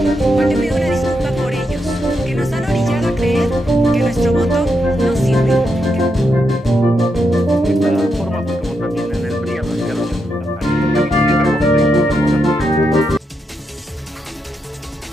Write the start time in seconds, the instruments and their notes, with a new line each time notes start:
Already playing: tuba G2
0.04 french horn section A#3 D#4, euphonium D4, woodwind section D#4 A#4, trumpet section A#4, snare
0.20 tuba G2, euphonium C4, concert bass drum, snare
0.36 french horn section A#3 D#4, woodwind section D#4 A#4, trumpet section A#4
0.53 euphonium A#3, french horn section A#3 D#4, woodwind section D#4 A#4, trumpet section A#4, snare
0.70 tuba F2, euphonium C4, concert bass drum, snare
0.86 french horn section F3 C4 F4, woodwind section F4 A4, trumpet section A4
1.03 french horn section F3 C4 F4, woodwind section F4 A4, trumpet section A4, snare
1.20 tuba C2, concert bass drum, snare
1.36 french horn section F3 C4 F4, woodwind section F4 A4, trumpet section A4, snare
1.52 french horn section F3 C4 F4, woodwind section F4 A4, trumpet section A4, snare
1.68 tuba F2, euphonium D4, concert bass drum, snare
1.84 french horn section F3 C4 F4, euphonium D#4, woodwind section F4 A4, trumpet section A4
2.01 french horn section F3 C4 F4, euphonium D4, woodwind section F4 A4, trumpet section A4
2.17 tuba C2, euphonium C4, concert bass drum, snare
2.33 french horn section F3 C4 F4, euphonium A#3, woodwind section F4 A4, trumpet section A4
2.51 french horn section F3 C4 F4, euphonium A3, woodwind section F4 A4, trumpet section A4
2.68 tuba A#2, euphonium G3, concert bass drum, snare, crash
2.84 french horn section F3 D4 F4, woodwind section F4 D5, trumpet section A#4
3.00 french horn section F3 D4 F4, euphonium F3, woodwind section F4 D5, trumpet section A#4, snare
3.18 tuba F2, euphonium A#3, concert bass drum, snare
3.34 french horn section F3 D4 F4, woodwind section F4 D5, trumpet section A#4, snare
3.49 french horn section F3 D4 F4, euphonium C4, woodwind section F4 D5, trumpet section A#4, snare
3.67 tuba A#2, euphonium D4, concert bass drum, snare
3.83 french horn section F3 D4 F4, woodwind section F4 D5, trumpet section A#4, snare
3.99 french horn section F3 D4 F4, euphonium C4, woodwind section F4 D5, trumpet section A#4, snare
4.16 tuba F2, euphonium A#3, concert bass drum, snare
4.33 french horn section F3 D4 F4, woodwind section F4 D5, trumpet section A#4
4.48 french horn section F3 D4 F4, euphonium D4, woodwind section F4 D5, trumpet section A#4, snare
4.65 tuba F2, euphonium C4, concert bass drum, snare
4.82 french horn section F3 C4 F4, woodwind section F4 C5, trumpet section C5
4.98 french horn section F3 C4 F4, euphonium A#3, woodwind section F4 C5, trumpet section C5, snare
5.15 tuba C2, euphonium A3, concert bass drum, snare
5.31 french horn section F3 C4 F4, woodwind section F4 C5, trumpet section C5, snare
5.47 french horn section F3 C4 F4, euphonium C4, woodwind section F4 C5, trumpet section C5, snare
5.65 tuba F2, euphonium A3, concert bass drum, snare
5.81 french horn section F3 C4 F4, woodwind section F4 C5, trumpet section C5, snare
5.97 french horn section F3 C4 F4, woodwind section F4 C5, trumpet section C5, snare
6.15 tuba C2, concert bass drum, snare
6.31 french horn section F3 C4 F4, woodwind section F4 C5, trumpet section C5
6.47 french horn section F3 C4 F4, woodwind section F4 C5, trumpet section C5, snare
6.65 tuba A#2, euphonium G3, concert bass drum, snare, crash
6.81 french horn section F3 A#3 F4, woodwind section F4 D5, trumpet section D5
6.97 french horn section F3 A#3 F4, euphonium F3, woodwind section F4 D5, trumpet section D5, snare
7.14 tuba F2, euphonium A#3, concert bass drum, snare
7.30 french horn section F3 A#3 F4, woodwind section F4 D5, trumpet section D5, snare
7.47 french horn section F3 A#3 F4, euphonium D4, woodwind section F4 D5, trumpet section D5, snare
7.63 tuba G2, euphonium D#4, concert bass drum, snare
7.80 french horn section A#3 D#4, woodwind section D#4 D#5, trumpet section D#5, snare
7.96 euphonium A#3, french horn section A#3 D#4, woodwind section D#4 D#5, trumpet section D#5, snare
8.12 tuba F2, euphonium A3, concert bass drum, snare
8.30 french horn section F3 C4 F4, woodwind section F4 D#5, trumpet section D#5
8.45 french horn section F3 C4 F4, euphonium C4, woodwind section F4 D#5, trumpet section D#5, snare
8.63 tuba A#1, euphonium A#3, concert bass drum, snare
8.79 french horn section F3 A#3 F4, woodwind section F4 D5, trumpet section D5
8.95 french horn section F3 A#3 F4, woodwind section F4 D5, trumpet section D5, snare
9.13 tuba F2, concert bass drum, snare
9.29 french horn section F3 A#3 F4, woodwind section F4 D5, trumpet section D5, snare
9.45 french horn section F3 A#3 F4, woodwind section F4 D5, trumpet section D5, snare
9.62 tuba A#1, concert bass drum, snare
9.79 french horn section F3 A#3 F4, woodwind section F4 D5, trumpet section D5
9.95 french horn section F3 A#3 F4, woodwind section F4 D5, trumpet section D5
10.12 tuba F2, concert bass drum, snare
10.28 french horn section F3 A#3 F4, woodwind section F4 D5, trumpet section D5
10.44 french horn section F3 A#3 F4, woodwind section F4 D5, trumpet section D5
10.60 tuba D2, woodwind section F4, trumpet section A#4, concert bass drum, snare, crash
10.77 french horn section F3 A#3 F4
10.94 trombone section F3 F4, french horn section F3 A#3 F4, woodwind section A#4, trumpet section D5, snare
11.10 tuba D2, woodwind section D5, trumpet section F5, concert bass drum, snare
11.27 french horn section F3 A#3 F4, snare
11.43 french horn section F3 A#3 F4, trombone section F3 F4, woodwind section A4, trumpet section C5, snare
11.60 tuba D2, woodwind section A#4, trumpet section D5, concert bass drum, snare
11.76 french horn section F3 A#3 F4, snare
11.93 french horn section F3 A#3 F4, trombone section F3 F4, snare
12.09 tuba D2, woodwind section F4, trumpet section A#4, concert bass drum, snare
12.26 french horn section F3 A#3 F4, snare
12.42 french horn section F3 A#3 F4, trombone section F3 F4, woodwind section F4, trumpet section A4, snare
12.59 tuba D#2, woodwind section D#4, trumpet section G4, concert bass drum, snare
12.75 french horn section D#3 D#4 G4
12.91 french horn section D#3 D#4 G4, trombone section G3 C4, woodwind section G4, trumpet section A#4, snare
13.09 tuba D#2, woodwind section G4, trumpet section C5, concert bass drum, snare